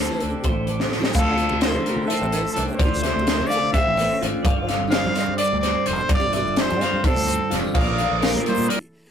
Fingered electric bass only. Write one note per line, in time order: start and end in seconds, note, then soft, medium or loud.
0.23 0.32 D2 medium
0.45 0.82 A1 medium
0.81 1.01 D3 medium
1.15 1.46 D2 medium
1.51 1.76 D2 medium
1.74 1.85 D3 medium
1.96 2.07 D3 medium
2.22 2.42 A1 medium
2.57 2.67 C2 medium
2.79 3.11 D2 medium
3.16 3.41 D2 loud
3.40 3.50 D3 medium
3.63 3.73 D3 medium
3.87 4.07 A1 medium
4.23 4.32 G#1 medium
4.45 4.76 G1 medium
4.81 5.06 G1 medium
5.05 5.15 G2 medium
5.28 5.38 G2 medium
5.53 5.73 D2 medium
5.89 5.98 F1 medium
6.10 6.41 G1 loud
6.47 6.72 G1 medium
6.70 6.80 G2 medium
6.93 7.03 G2 medium
7.17 7.37 D2 medium
7.52 7.62 F1 medium
7.75 8.06 A#1 medium
8.11 8.36 A#1 medium
8.34 8.44 A#2 medium
8.58 8.68 A#2 medium